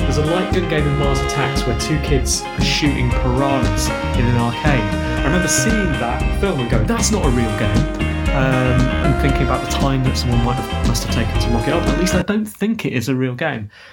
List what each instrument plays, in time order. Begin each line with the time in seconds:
Already playing: string section D#3 G#3 C4 F4, clean electric guitar C4, violin section G4 G5
0.00 fingered electric bass F2, tenor saxophone D#4, clean electric guitar F4 G#4 C5, kick, muted conga
0.11 muted clean electric guitar stroke
0.23 tenor saxophone D#4, muted clean electric guitar stroke, open hi-hat, muted conga
0.37 clean electric guitar C4 F4 G#4 C5
0.50 fingered electric bass G#2, tenor saxophone G4, muted clean electric guitar stroke, kick, snare, closed hi-hat, high conga
0.63 clean electric guitar C4 F4 G#4 C5
0.76 fingered electric bass C#2, string section C#3, violin section F4 F5, tenor saxophone G#4, muted clean electric guitar stroke, open hi-hat, high conga
0.90 fingered electric bass C2, muted clean electric guitar stroke
1.01 fingered electric bass C#2, clean electric guitar C4 F4 G#4 C5, kick, closed hi-hat, muted conga
1.16 muted clean electric guitar stroke
1.28 muted clean electric guitar stroke, open hi-hat
1.42 fingered electric bass C#3, clean electric guitar C4 F4 G#4 C5
1.55 muted clean electric guitar stroke, kick, snare, closed hi-hat, high conga
1.68 fingered electric bass C#2, muted clean electric guitar stroke
1.79 clean electric guitar C4 F4 G#4 C5, open hi-hat, low conga
1.93 fingered electric bass C#2, clean electric guitar C4 F4 G#4 C5
2.06 fingered electric bass C#2, clean electric guitar C4 F4 G#4 C5, kick, closed hi-hat, muted conga, low conga
2.20 muted clean electric guitar stroke
2.32 violin section G#4 G#5, muted clean electric guitar stroke, open hi-hat, muted conga
2.45 clean electric guitar C4 F4 G#4 C5
2.57 fingered electric bass C#3, muted clean electric guitar stroke, kick, closed hi-hat, high conga
2.61 snare
2.71 muted clean electric guitar stroke
2.84 fingered electric bass C2, string section A#2 G3 A#3 D#4, clean electric guitar A#3 D#4 G4 C5, violin section A#4 A#5, open hi-hat, high conga
2.97 fingered electric bass B1, clean electric guitar A#3 D#4 G4 C5
3.09 fingered electric bass C2, clean electric guitar A#3 D#4 G4 C5, tenor saxophone C4, kick, closed hi-hat, muted conga
3.23 muted clean electric guitar stroke
3.34 muted clean electric guitar stroke, open hi-hat
3.39 tenor saxophone D#4
3.49 fingered electric bass C3, clean electric guitar A#3 D#4 G4 C5
3.60 muted clean electric guitar stroke, kick, closed hi-hat, high conga
3.65 snare
3.73 fingered electric bass C2, muted clean electric guitar stroke
3.86 clean electric guitar A#3 D#4 G4 C5, tenor saxophone C#4, open hi-hat, low conga
4.00 fingered electric bass D#2, clean electric guitar A#3 D#4 G4 C5
4.12 fingered electric bass G2, clean electric guitar A#3 D#4 G4 C5, kick, closed hi-hat, muted conga
4.27 muted clean electric guitar stroke
4.39 muted clean electric guitar stroke, open hi-hat, muted conga
4.53 clean electric guitar A#3 D#4 G4 C5
4.64 fingered electric bass C3, tenor saxophone D#4, muted clean electric guitar stroke, kick, snare, closed hi-hat, high conga
4.78 clean electric guitar A#3 D#4 G4 C5
4.91 fingered electric bass D#2, tenor saxophone D#4, muted clean electric guitar stroke, open hi-hat, high conga
5.06 fingered electric bass B1, muted clean electric guitar stroke
5.17 fingered electric bass C2, clean electric guitar A#3 D#4 G4 C5, kick, closed hi-hat, muted conga
5.31 muted clean electric guitar stroke
5.42 muted clean electric guitar stroke, open hi-hat
5.55 fingered electric bass C3, clean electric guitar A#3 D#4 G4 C5
5.68 muted clean electric guitar stroke, kick, snare, closed hi-hat, high conga
5.81 fingered electric bass C2, muted clean electric guitar stroke
5.93 clean electric guitar A#3 D#4 G4 C5, violin section G4 G5, open hi-hat, low conga
6.07 fingered electric bass C2, clean electric guitar A#3 D#4 G4 C5
6.20 fingered electric bass C2, clean electric guitar A#3 D#4 G4 C5, kick, closed hi-hat, muted conga, low conga
6.33 muted clean electric guitar stroke
6.45 muted clean electric guitar stroke, open hi-hat
6.59 clean electric guitar A#3 D#4 G4 C5
6.71 fingered electric bass C3, muted clean electric guitar stroke, kick, snare, closed hi-hat, high conga
6.85 muted clean electric guitar stroke
6.97 fingered electric bass C2, clean electric guitar A#3 D#4 G4 C5, snare, open hi-hat, high conga
7.11 fingered electric bass E1, clean electric guitar A#3 D#4 G4 C5, snare
7.22 fingered electric bass F1, string section D#3 G3 G#3 F4, clean electric guitar G#3 D#4 G4 C5, tenor saxophone D#4, violin section G4 G5, kick, closed hi-hat, crash, muted conga
7.37 muted clean electric guitar stroke
7.49 muted clean electric guitar stroke, open hi-hat
7.63 fingered electric bass F1, clean electric guitar G#3 D#4 G4 C5
7.75 kick, snare, closed hi-hat, high conga
7.88 muted clean electric guitar stroke
8.00 fingered electric bass D#2, string section C#3 F3 D#4, clean electric guitar C#4 F4 G#4 C#5, violin section D#4 D#5, open hi-hat, low conga
8.13 clean electric guitar C#4 F4 G#4 C#5
8.24 clean electric guitar C#4 F4 G#4 C#5, tenor saxophone C#4, kick, closed hi-hat, muted conga
8.39 fingered electric bass D#3, muted clean electric guitar stroke
8.51 tenor saxophone D#4, muted clean electric guitar stroke, open hi-hat, muted conga
8.65 fingered electric bass D#2, clean electric guitar C#4 F4 G#4 C#5
8.77 muted clean electric guitar stroke, kick, snare, closed hi-hat, high conga
8.90 fingered electric bass D#2, clean electric guitar C#4 F4 G#4 C#5
9.02 fingered electric bass B1, tenor saxophone F4, muted clean electric guitar stroke, open hi-hat, high conga
9.16 fingered electric bass C2, muted clean electric guitar stroke
9.27 fingered electric bass C#2, clean electric guitar G#3 D#4 F4 C5, string section C4, violin section F4 F5, kick, closed hi-hat, muted conga
9.42 muted clean electric guitar stroke
9.54 muted clean electric guitar stroke, open hi-hat
9.68 fingered electric bass C#2, clean electric guitar G#3 D#4 F4 C5
9.80 muted clean electric guitar stroke, kick, snare, closed hi-hat, high conga
9.94 muted clean electric guitar stroke
10.05 fingered electric bass D#2, clean electric guitar G#3 D#4 F4 C5, open hi-hat, low conga
10.20 clean electric guitar G#3 D#4 F4 C5
10.31 fingered electric bass C2, string section C#3 A#3 E4, clean electric guitar A#3 C#4 E4 C5, violin section G4 G5, kick, closed hi-hat, muted conga, low conga
10.45 fingered electric bass C3, muted clean electric guitar stroke
10.57 muted clean electric guitar stroke, open hi-hat, muted conga, low conga
10.70 fingered electric bass E2, clean electric guitar A#3 C#4 E4 C5
10.83 muted clean electric guitar stroke, kick, snare, closed hi-hat, high conga
10.96 muted clean electric guitar stroke
11.01 violin section C#4 C#5
11.08 fingered electric bass E1, clean electric guitar A#3 C#4 E4 C5, violin section E4 E5, open hi-hat, high conga
11.19 violin section F4 F5, clean electric guitar C5
11.24 clean electric guitar A#3 C#4 E4, violin section G4 G5
11.34 fingered electric bass F1, string section D#3 F3 G#3 F4, clean electric guitar G#3 D#4 G4 C5, tenor saxophone D#4, violin section G#4 G#5, kick, closed hi-hat, muted conga
11.47 muted clean electric guitar stroke
11.59 muted clean electric guitar stroke, open hi-hat
11.73 fingered electric bass F1, clean electric guitar G#3 D#4 G4 C5
11.87 kick, snare, closed hi-hat, high conga
11.99 muted clean electric guitar stroke
12.10 fingered electric bass D#2, string section C#3 F3 D#4, clean electric guitar A#3 F4 G#4 C#5, violin section A#4 A#5, open hi-hat, low conga